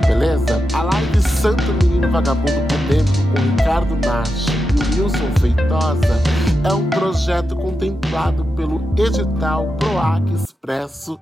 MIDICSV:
0, 0, Header, 1, 5, 480
1, 0, Start_track
1, 0, Tempo, 444444
1, 32, Time_signature, 4, 2, 24, 8
1, 11289, End_track
2, 0, Start_track
2, 0, Title_t, "Synth pluck"
2, 0, Program_c, 0, 84
2, 40, Note_on_c, 0, 76, 108
2, 488, Note_off_c, 0, 76, 0
2, 514, Note_on_c, 0, 74, 87
2, 1910, Note_off_c, 0, 74, 0
2, 2191, Note_on_c, 0, 72, 78
2, 2643, Note_off_c, 0, 72, 0
2, 2666, Note_on_c, 0, 74, 91
2, 3826, Note_off_c, 0, 74, 0
2, 3882, Note_on_c, 0, 76, 96
2, 4329, Note_off_c, 0, 76, 0
2, 4353, Note_on_c, 0, 74, 86
2, 5749, Note_off_c, 0, 74, 0
2, 6029, Note_on_c, 0, 72, 88
2, 6482, Note_off_c, 0, 72, 0
2, 6511, Note_on_c, 0, 74, 79
2, 7429, Note_off_c, 0, 74, 0
2, 7477, Note_on_c, 0, 76, 82
2, 7703, Note_off_c, 0, 76, 0
2, 7721, Note_on_c, 0, 76, 108
2, 8168, Note_off_c, 0, 76, 0
2, 8194, Note_on_c, 0, 74, 81
2, 9590, Note_off_c, 0, 74, 0
2, 9873, Note_on_c, 0, 72, 78
2, 10324, Note_off_c, 0, 72, 0
2, 10347, Note_on_c, 0, 74, 83
2, 11289, Note_off_c, 0, 74, 0
2, 11289, End_track
3, 0, Start_track
3, 0, Title_t, "Ambient pad"
3, 0, Program_c, 1, 92
3, 0, Note_on_c, 1, 50, 80
3, 0, Note_on_c, 1, 64, 91
3, 33, Note_on_c, 1, 55, 78
3, 33, Note_on_c, 1, 58, 77
3, 33, Note_on_c, 1, 60, 76
3, 3830, Note_off_c, 1, 50, 0
3, 3830, Note_off_c, 1, 64, 0
3, 3835, Note_off_c, 1, 60, 0
3, 3870, Note_on_c, 1, 50, 84
3, 3871, Note_on_c, 1, 57, 80
3, 3871, Note_on_c, 1, 65, 91
3, 5749, Note_off_c, 1, 55, 0
3, 5749, Note_off_c, 1, 58, 0
3, 5772, Note_off_c, 1, 65, 0
3, 5790, Note_on_c, 1, 64, 95
3, 5790, Note_on_c, 1, 65, 77
3, 5791, Note_on_c, 1, 60, 76
3, 7673, Note_off_c, 1, 50, 0
3, 7673, Note_off_c, 1, 57, 0
3, 7692, Note_off_c, 1, 60, 0
3, 7692, Note_off_c, 1, 64, 0
3, 7692, Note_off_c, 1, 65, 0
3, 7713, Note_on_c, 1, 55, 74
3, 7713, Note_on_c, 1, 58, 74
3, 7713, Note_on_c, 1, 60, 72
3, 7713, Note_on_c, 1, 64, 88
3, 7714, Note_on_c, 1, 50, 80
3, 11289, Note_off_c, 1, 50, 0
3, 11289, Note_off_c, 1, 55, 0
3, 11289, Note_off_c, 1, 58, 0
3, 11289, Note_off_c, 1, 60, 0
3, 11289, Note_off_c, 1, 64, 0
3, 11289, End_track
4, 0, Start_track
4, 0, Title_t, "808-style bass"
4, 0, Program_c, 2, 38
4, 33, Note_on_c, 2, 36, 117
4, 1190, Note_off_c, 2, 36, 0
4, 1229, Note_on_c, 2, 36, 102
4, 1922, Note_off_c, 2, 36, 0
4, 1952, Note_on_c, 2, 36, 111
4, 2912, Note_on_c, 2, 38, 103
4, 2929, Note_off_c, 2, 36, 0
4, 3034, Note_on_c, 2, 36, 100
4, 3050, Note_off_c, 2, 38, 0
4, 3143, Note_off_c, 2, 36, 0
4, 3150, Note_on_c, 2, 43, 102
4, 3842, Note_off_c, 2, 43, 0
4, 3871, Note_on_c, 2, 31, 114
4, 5029, Note_off_c, 2, 31, 0
4, 5069, Note_on_c, 2, 31, 103
4, 5762, Note_off_c, 2, 31, 0
4, 5792, Note_on_c, 2, 38, 110
4, 6152, Note_on_c, 2, 40, 100
4, 6168, Note_off_c, 2, 38, 0
4, 6494, Note_off_c, 2, 40, 0
4, 6510, Note_on_c, 2, 38, 104
4, 6972, Note_off_c, 2, 38, 0
4, 6989, Note_on_c, 2, 50, 109
4, 7472, Note_on_c, 2, 53, 106
4, 7488, Note_off_c, 2, 50, 0
4, 7700, Note_off_c, 2, 53, 0
4, 7712, Note_on_c, 2, 36, 107
4, 8869, Note_off_c, 2, 36, 0
4, 8912, Note_on_c, 2, 36, 100
4, 9603, Note_off_c, 2, 36, 0
4, 9633, Note_on_c, 2, 36, 108
4, 10593, Note_on_c, 2, 38, 92
4, 10609, Note_off_c, 2, 36, 0
4, 10712, Note_on_c, 2, 36, 95
4, 10729, Note_off_c, 2, 38, 0
4, 10826, Note_off_c, 2, 36, 0
4, 10832, Note_on_c, 2, 43, 100
4, 11289, Note_off_c, 2, 43, 0
4, 11289, End_track
5, 0, Start_track
5, 0, Title_t, "Drums"
5, 33, Note_on_c, 9, 36, 124
5, 33, Note_on_c, 9, 42, 87
5, 141, Note_off_c, 9, 36, 0
5, 141, Note_off_c, 9, 42, 0
5, 514, Note_on_c, 9, 42, 81
5, 622, Note_off_c, 9, 42, 0
5, 751, Note_on_c, 9, 42, 88
5, 859, Note_off_c, 9, 42, 0
5, 990, Note_on_c, 9, 42, 87
5, 994, Note_on_c, 9, 38, 122
5, 1098, Note_off_c, 9, 42, 0
5, 1102, Note_off_c, 9, 38, 0
5, 1229, Note_on_c, 9, 36, 100
5, 1232, Note_on_c, 9, 42, 44
5, 1312, Note_off_c, 9, 42, 0
5, 1312, Note_on_c, 9, 42, 59
5, 1337, Note_off_c, 9, 36, 0
5, 1353, Note_on_c, 9, 37, 97
5, 1392, Note_off_c, 9, 42, 0
5, 1392, Note_on_c, 9, 42, 73
5, 1461, Note_off_c, 9, 37, 0
5, 1473, Note_off_c, 9, 42, 0
5, 1473, Note_on_c, 9, 42, 88
5, 1581, Note_off_c, 9, 42, 0
5, 1713, Note_on_c, 9, 37, 102
5, 1821, Note_off_c, 9, 37, 0
5, 1952, Note_on_c, 9, 36, 127
5, 1952, Note_on_c, 9, 42, 89
5, 2060, Note_off_c, 9, 36, 0
5, 2060, Note_off_c, 9, 42, 0
5, 2433, Note_on_c, 9, 42, 82
5, 2541, Note_off_c, 9, 42, 0
5, 2672, Note_on_c, 9, 42, 90
5, 2780, Note_off_c, 9, 42, 0
5, 2910, Note_on_c, 9, 42, 87
5, 2915, Note_on_c, 9, 38, 127
5, 3018, Note_off_c, 9, 42, 0
5, 3023, Note_off_c, 9, 38, 0
5, 3150, Note_on_c, 9, 36, 103
5, 3153, Note_on_c, 9, 42, 43
5, 3232, Note_off_c, 9, 42, 0
5, 3232, Note_on_c, 9, 42, 57
5, 3258, Note_off_c, 9, 36, 0
5, 3312, Note_off_c, 9, 42, 0
5, 3312, Note_on_c, 9, 42, 71
5, 3393, Note_off_c, 9, 42, 0
5, 3393, Note_on_c, 9, 42, 90
5, 3501, Note_off_c, 9, 42, 0
5, 3633, Note_on_c, 9, 37, 104
5, 3741, Note_off_c, 9, 37, 0
5, 3871, Note_on_c, 9, 42, 85
5, 3872, Note_on_c, 9, 36, 127
5, 3979, Note_off_c, 9, 42, 0
5, 3980, Note_off_c, 9, 36, 0
5, 4353, Note_on_c, 9, 42, 79
5, 4461, Note_off_c, 9, 42, 0
5, 4592, Note_on_c, 9, 42, 89
5, 4700, Note_off_c, 9, 42, 0
5, 4830, Note_on_c, 9, 42, 83
5, 4834, Note_on_c, 9, 38, 127
5, 4938, Note_off_c, 9, 42, 0
5, 4942, Note_off_c, 9, 38, 0
5, 5069, Note_on_c, 9, 36, 97
5, 5073, Note_on_c, 9, 42, 43
5, 5152, Note_off_c, 9, 42, 0
5, 5152, Note_on_c, 9, 42, 60
5, 5177, Note_off_c, 9, 36, 0
5, 5193, Note_on_c, 9, 37, 100
5, 5232, Note_off_c, 9, 42, 0
5, 5232, Note_on_c, 9, 42, 69
5, 5301, Note_off_c, 9, 37, 0
5, 5313, Note_off_c, 9, 42, 0
5, 5313, Note_on_c, 9, 42, 90
5, 5421, Note_off_c, 9, 42, 0
5, 5553, Note_on_c, 9, 37, 104
5, 5661, Note_off_c, 9, 37, 0
5, 5792, Note_on_c, 9, 36, 127
5, 5793, Note_on_c, 9, 42, 83
5, 5900, Note_off_c, 9, 36, 0
5, 5901, Note_off_c, 9, 42, 0
5, 6274, Note_on_c, 9, 42, 80
5, 6382, Note_off_c, 9, 42, 0
5, 6510, Note_on_c, 9, 36, 84
5, 6512, Note_on_c, 9, 46, 69
5, 6618, Note_off_c, 9, 36, 0
5, 6620, Note_off_c, 9, 46, 0
5, 6750, Note_on_c, 9, 42, 87
5, 6755, Note_on_c, 9, 38, 127
5, 6858, Note_off_c, 9, 42, 0
5, 6863, Note_off_c, 9, 38, 0
5, 6990, Note_on_c, 9, 36, 100
5, 6994, Note_on_c, 9, 42, 67
5, 7098, Note_off_c, 9, 36, 0
5, 7102, Note_off_c, 9, 42, 0
5, 7234, Note_on_c, 9, 42, 90
5, 7342, Note_off_c, 9, 42, 0
5, 7474, Note_on_c, 9, 37, 105
5, 7582, Note_off_c, 9, 37, 0
5, 8675, Note_on_c, 9, 38, 120
5, 8783, Note_off_c, 9, 38, 0
5, 10595, Note_on_c, 9, 38, 117
5, 10703, Note_off_c, 9, 38, 0
5, 11289, End_track
0, 0, End_of_file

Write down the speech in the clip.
beleza? A live Santo Menino Vagabundo Pandêmico com Ricardo Nash e Wilson Feitosa é um projeto contemplado pelo edital PROAC Expresso